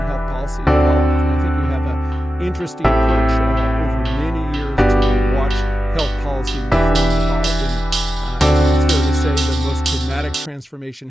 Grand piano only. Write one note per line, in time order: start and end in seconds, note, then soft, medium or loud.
0.00 0.64 E3 medium
0.00 0.64 D4 medium
0.00 0.64 G4 medium
0.00 0.64 B4 medium
0.00 0.64 E5 medium
0.67 2.82 D3 medium
0.67 2.82 C4 medium
0.67 2.82 F#4 medium
0.67 2.82 A4 medium
0.67 2.82 D5 medium
2.84 4.76 A2 medium
2.84 4.76 C4 medium
2.84 4.76 G4 medium
2.84 4.76 A4 medium
2.84 4.76 E5 medium
4.78 6.69 G2 medium
4.78 6.69 B3 medium
4.78 6.69 F#4 medium
4.78 6.69 G4 medium
4.78 6.69 D5 medium
6.72 8.39 E3 medium
6.72 8.39 D4 medium
6.72 8.39 G4 medium
6.72 8.39 B4 medium
6.72 8.39 E5 medium
8.41 10.46 D3 medium
8.41 10.46 C4 medium
8.41 10.46 F#4 medium
8.41 10.46 A4 medium
8.41 10.46 D5 medium